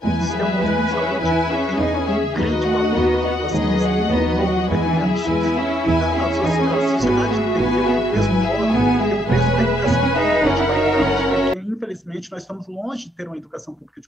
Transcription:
<<
  \new Staff \with { instrumentName = "Violin section" } { \time 4/4 \key e \major \tempo 4 = 104 gis''8 e''8 gis''8 e''8 gis''8 e''8 gis''8 e''8 | dis''8 fis''8 dis''8 fis''8 dis''8 fis''8 dis''8 fis''8 | gis''8 e''8 gis''8 e''8 gis''8 e''8 gis''8 e''8 | gis''8 e''8 gis''8 e''8 gis''8 e''8 gis''8 e''8 |
\key cis \dorian gis''8 e''8 gis''8 e''8 fis''8 e''8 fis''8 e''8 | }
  \new Staff \with { instrumentName = "Viola section" } { \time 4/4 \key e \major b'2. gis'4 | fis'2 gis'4 fis'4 | e'2. gis'4 | fis'2 e'4 gis'4 |
\key cis \dorian b'2 ais'2 | }
  \new Staff \with { instrumentName = "Violin section" } { \time 4/4 \key e \major <e' b'>8 gis'8 <e' b'>8 gis'8 <e' b'>8 gis'8 <e' b'>8 gis'8 | <dis' b'>8 <fis' dis''>8 <dis' b'>8 <fis' dis''>8 <dis' b'>8 <fis' dis''>8 <dis' b'>8 <fis' dis''>8 | <e' b'>8 gis'8 <e' b'>8 gis'8 <e' b'>8 gis'8 <e' b'>8 gis'8 | <e' b'>8 gis'8 <e' b'>8 gis'8 <e' b'>8 gis'8 <e' b'>8 gis'8 |
\key cis \dorian <b' cis''>8 <gis' b'>8 <b' cis''>8 <gis' b'>8 <e' ais'>8 <fis' cis''>8 <e' ais'>8 <fis' cis''>8 | }
  \new Staff \with { instrumentName = "Cello section" } { \time 4/4 \key e \major gis16 e16 fis8 gis16 b16 cis'8 e'8 cis'8 dis'16 cis'16 cis'8 | b8 a8 b8 b8 gis16 fis8 a16 b8 fis8 | gis16 e16 fis8 gis16 b16 cis'8 e'8 cis'8 dis'16 cis'16 cis'8 | b8 a8 b8 b8 gis16 fis8 a16 b8 gis8 |
\key cis \dorian b16 gis16 ais8 b16 cis'16 dis'8 cis'16 e'16 dis'8 cis'8 cis'8 | }
  \new Staff \with { instrumentName = "Double bass section" } { \clef bass \time 4/4 \key e \major e,4 e,4 e,4 e,4 | dis,4 dis,4 dis,4 dis,4 | e,4 e,4 e,4 e,4 | gis,,4 gis,,4 gis,,4 gis,,4 |
\key cis \dorian e,,4 e,,4 fis,,4 fis,,4 | }
>>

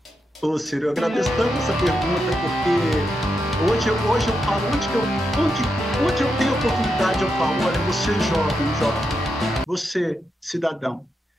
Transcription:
<<
  \new Staff \with { instrumentName = "Lead electric guitar" } { \time 4/4 \key d \mixolydian \tempo 4 = 199 r2. <a a'>8 <b b'>8~ | <b b'>8. <c' c''>8. <d' d''>8 <fis' fis''>8 <e' e''>8 <fis' fis''>8 <g' g''>8~ | <g' g''>4 r2. | r1 |
r2. <a a'>8 <b b'>8~ | <b b'>8. <c' c''>8. <d' d''>8 <fis' fis''>8 <fis' fis''>8 <a' a''>8 <g' g''>8~ | <g' g''>4 r2. | r1 | }
  \new Staff \with { instrumentName = "Distorted electric guitar" } { \clef bass \time 4/4 \key d \mixolydian r1 | <d, a, d>8 <d, a, d>8 <d, a, d>8 <d, a, d>8 <d, a, d>8 <d, a, d>8 <d, a, d>8 <c g c'>8 | <c g c'>8 <c g c'>8 <c g c'>8 <g, d g>8 <g, d g>8 <g, d g>8 <g, d g>8 <g, d g>8 | <d, a, d>8 <d, a, d>8 <d, a, d>8 <d, a, d>8 <d, a, d>8 <d, a, d>8 <d, a, d>8 <c g c'>8 |
<c g c'>8 <c g c'>8 <c g c'>8 <g, d g>8 <g, d g>8 <g, d g>8 <g, d g>8 <g, d g>8 | <d, a, d>8 <d, a, d>8 <d, a, d>8 <d, a, d>8 <d, a, d>8 <d, a, d>8 <d, a, d>8 <c g c'>8 | <c g c'>8 <c g c'>8 <c g c'>8 <g, d g>8 <g, d g>8 <g, d g>8 <g, d g>8 <g, d g>8 | <d, a, d>8 <d, a, d>8 <d, a, d>8 <d, a, d>8 <d, a, d>8 <d, a, d>8 <d, a, d>8 <c g c'>8 | }
  \new Staff \with { instrumentName = "Distorted electric guitar" } { \clef bass \time 4/4 \key d \mixolydian r1 | <d, a, d>8 <d, a, d>8 <d, a, d>8 <d, a, d>8 <d, a, d>8 <d, a, d>8 <d, a, d>8 <c g c'>8 | <c g c'>8 <c g c'>8 <c g c'>8 <g, d g>8 <g, d g>8 <g, d g>8 <g, d g>8 <g, d g>8 | <d, a, d>8 <d, a, d>8 <d, a, d>8 <d, a, d>8 <d, a, d>8 <d, a, d>8 <d, a, d>8 <c g c'>8 |
<c g c'>8 <c g c'>8 <c g c'>8 <g, d g>8 <g, d g>8 <g, d g>8 <g, d g>8 <g, d g>8 | <d, a, d>8 <d, a, d>8 <d, a, d>8 <d, a, d>8 <d, a, d>8 <d, a, d>8 <d, a, d>8 <c g c'>8 | <c g c'>8 <c g c'>8 <c g c'>8 <g, d g>8 <g, d g>8 <g, d g>8 <g, d g>8 <g, d g>8 | <d, a, d>8 <d, a, d>8 <d, a, d>8 <d, a, d>8 <d, a, d>8 <d, a, d>8 <d, a, d>8 <c g c'>8 | }
  \new Staff \with { instrumentName = "Picked electric bass" } { \clef bass \time 4/4 \key d \mixolydian r1 | d,,8 d,,8 d,,4 fis,,8 d,8 b,,8 c,8 | c,8 c,8 a,,8 g,,8 b,,8 g,8 d,8 g,,8 | d,,8 d,,8 d,,4 fis,,8 d,8 b,,8 c,8 |
c,8 c,8 fis,,8 g,,8 b,,8 g,8 d,8 g,,8 | d,,8 d,,8 d,,4 fis,,8 d,8 b,,8 c,8 | c,8 c,8 c,8 g,,8 b,,8 g,8 d,8 g,,8 | d,,8 d,,8 d,,4 fis,,8 d,8 a,,8 c,8 | }
  \new DrumStaff \with { instrumentName = "Drums" } \drummode { \time 4/4 hh4 hh4 hh4 hh4 | <hho bd>8 hho8 hho8 hho16 bd16 <hho bd>8 <hho bd>8 hho8 <hho bd>8 | hho8 hho8 hho8 <hho bd>8 hho8 <hho bd>8 hho8 <hho bd>8 | <hho bd>8 hho8 hho8 hho16 bd16 <hho bd>8 <hho bd>8 hho8 <hho bd>8 |
hho8 hho8 hho8 <hho bd>8 hho8 <hho bd>8 hho8 <hho bd>8 | <hho bd>8 hho8 <hho sn>8 hho16 bd16 <hho bd>8 <hho bd>8 <hho sn>8 <hho bd>8 | hho8 hho8 <hho sn>8 <hho bd>8 hho8 <hho bd>8 <hho sn>8 <hho bd>8 | <hho bd>8 hho8 <hho sn>8 hho16 bd16 <hho bd>8 <hho bd>8 <hho sn>8 <hho bd>8 | }
>>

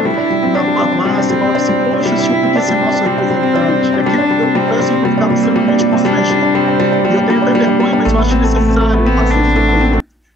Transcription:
<<
  \new Staff \with { instrumentName = "Cello" } { \time 4/4 \key g \mixolydian \tempo 4 = 120 e'4 d'4 c'2 | e'4 d'4 c'2 | d'4 c'4 bes2 | d'4 c'4 bes2 |
r4 a4 b8 d'4. | }
  \new Staff \with { instrumentName = "Felt piano" } { \time 4/4 \key g \mixolydian g16 d'16 g16 c'16 d'16 g16 c'16 d'16 g16 d'16 g16 c'16 d'16 g16 c'16 d'16 | g16 d'16 g16 c'16 d'16 g16 c'16 d'16 g16 d'16 g16 c'16 d'16 g16 c'16 d'16 | g16 d'16 g16 c'16 g16 d'16 g16 c'16 g16 d'16 g16 c'16 g16 d'16 g16 c'16 | g16 d'16 g16 d'16 g16 d'16 g16 d'16 g16 d'16 g16 d'16 g16 d'16 g16 d'16 |
a16 b16 c'16 a16 a16 c'16 a16 b16 c'16 a16 b16 c'16 a16 b16 c'16 a16 | }
  \new Staff \with { instrumentName = "Sub bass" } { \clef bass \time 4/4 \key g \mixolydian r1 | r1 | r1 | r1 |
a,,1 | }
>>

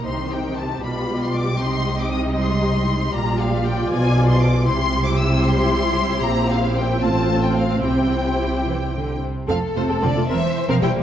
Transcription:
<<
  \new Staff \with { instrumentName = "Violin section" } { \time 6/8 \key c \dorian \tempo 4. = 76 c'''8 g''8 a''8 b''8. c'''16 d'''8 | c'''8. d'''16 ees'''8 c'''4. | \key c \mixolydian bes''8 f''8 g''8 gis''8. c'''16 d'''8 | c'''8. d'''16 e'''8 c'''4. |
bes''8 f''8 g''8 a''8. g''16 f''8 | g''2~ g''8 r8 | f''8 c''8 d''8 e''8. f''16 g''8 | }
  \new Staff \with { instrumentName = "Violin section" } { \time 6/8 \key c \dorian << { c''4. d''4. | ees''2. | \key c \mixolydian d''2. | c''2.~ |
c''2. | c''2~ c''8 r8 | a'4. c''4. | } \\ { g'2.~ | g'2. | g'4. gis'4. | g'2.~ |
g'4. f'4. | g'2~ g'8 r8 | r2. | } >> }
  \new Staff \with { instrumentName = "Viola section" } { \time 6/8 \key c \dorian << { ees'4. f'4. | ees'2. | \key c \mixolydian f'2. | e'2.~ |
e'4. f'4. | e'2~ e'8 r8 | a'16 r16 f'16 a'16 c'16 f'16 bes'16 r8 bes'16 e'16 g'16 | } \\ { ees4. g4.~ | g2.~ | g4. f4. | g2. |
c'2.~ | c'2~ c'8 r8 | c'16 r16 a16 c'16 f16 a16 c'16 r8 c'16 g16 bes16 | } >> }
  \new Staff \with { instrumentName = "Cello section" } { \clef bass \time 6/8 \key c \dorian c4. b,4. | c2. | \key c \mixolydian bes,4. b,4. | c2. |
bes,4. a,4. | c4. e8 d8 c8 | f8 c8 d8 e8. f16 g8 | }
  \new Staff \with { instrumentName = "Double bass section" } { \clef bass \time 6/8 \key c \dorian c,4. b,,4. | c,2. | \key c \mixolydian bes,,4. b,,4. | c,2. |
bes,,4. a,,4. | c,2~ c,8 r8 | f,,16 r16 f,,16 f,,16 f,,16 f,,16 e,,16 r8 e,,16 e,,16 e,,16 | }
>>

